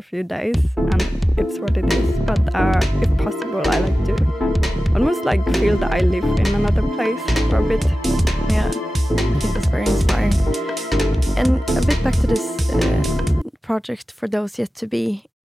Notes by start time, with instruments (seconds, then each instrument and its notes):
0.54 wobble bass D2, ambient pad F4, kick
0.65 ambient pad E5
0.77 wobble bass D1, synth stab C4 E4 F4 A4
0.92 kick
1.00 snare
1.22 kick
1.37 synth stab C4 E4 F4 A4, ambient pad C6
1.68 kick, cross-stick
1.83 wobble bass A1, synth stab C4 E4 F4 A4
1.90 synth stab C4 E4 F4 G4, snare
2.05 wobble bass D2
2.13 wobble bass D1
2.28 cross-stick
2.36 wobble bass C2, ambient pad A#4, kick
2.59 wobble bass G1, synth stab D4 E4 G4 A#4
2.74 kick
2.81 snare
3.04 kick
3.19 synth stab D4 E4 G4 A#4
3.42 cross-stick
3.64 wobble bass G1, synth stab D4 E4 G4 A#4, snare
3.72 synth stab D4 E4 G4 A4, snare
3.87 wobble bass C2, kick
3.95 wobble bass G1
4.18 wobble bass D2, ambient pad F4, kick
4.40 wobble bass D1, synth stab C4 E4 F4 A4
4.55 kick
4.63 snare
4.86 kick
5.01 synth stab C4 E4 F4 A4
5.32 kick, cross-stick
5.46 wobble bass A1, synth stab C4 E4 F4 A4
5.54 synth stab C4 E4 F4 G4, snare
5.69 wobble bass D2
5.77 wobble bass D1
5.92 cross-stick
5.99 wobble bass D2, ambient pad E4, kick
6.22 wobble bass D1, synth stab C4 D4 E4 A4, ambient pad A5
6.27 ambient pad D5
6.37 kick
6.45 snare
6.68 kick
6.83 synth stab C4 D4 E4 A4
7.05 cross-stick
7.28 wobble bass A1, snare
7.36 synth stab C4 D4 E4 A4, snare
7.51 synth stab C4 D4 E4 A4, kick
7.59 wobble bass D1, synth stab C4 D4 E4 A4
7.81 wobble bass D2, ambient pad F4, kick, closed hi-hat
7.91 ambient pad E5
8.04 wobble bass D1, synth stab C4 E4 F4 A4, open hi-hat
8.19 kick, closed hi-hat
8.27 snare, closed hi-hat
8.50 kick, open hi-hat
8.64 synth stab C4 E4 F4 A4
8.72 closed hi-hat
8.95 kick, cross-stick, open hi-hat
9.10 wobble bass A1, synth stab C4 E4 F4 A4
9.18 synth stab C4 E4 F4 G4, snare, closed hi-hat
9.33 wobble bass D2
9.40 wobble bass D1, open hi-hat
9.55 cross-stick
9.63 wobble bass C2, ambient pad A#4, kick, closed hi-hat
9.86 wobble bass G1, synth stab D4 E4 G4 A#4, open hi-hat
10.01 kick, closed hi-hat
10.09 snare, closed hi-hat
10.31 kick, open hi-hat
10.46 synth stab D4 E4 G4 A#4
10.54 closed hi-hat
10.69 cross-stick
10.77 open hi-hat
10.92 wobble bass G1, synth stab D4 E4 G4 A#4, snare
11.00 synth stab D4 E4 G4 A4, snare, closed hi-hat
11.14 wobble bass C2, kick
11.22 wobble bass G1, open hi-hat
11.45 wobble bass D2, ambient pad F4, kick, closed hi-hat
11.68 wobble bass D1, synth stab C4 E4 F4 A4, open hi-hat
11.83 kick, closed hi-hat
11.91 snare, closed hi-hat
12.13 kick, open hi-hat
12.28 synth stab C4 E4 F4 A4
12.36 closed hi-hat
12.59 kick, cross-stick, open hi-hat
12.74 wobble bass A1, synth stab C4 E4 F4 A4
12.81 synth stab C4 E4 F4 G4, snare, closed hi-hat
12.96 wobble bass D2
13.04 wobble bass D1, open hi-hat
13.19 cross-stick
13.27 wobble bass D2, kick, closed hi-hat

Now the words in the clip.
a few days, and it's what it is. But uh, if possible, I like to almost like feel that I live in another place for a bit. Yeah, I think that's very inspiring. And a bit back to this um, project for those yet to be.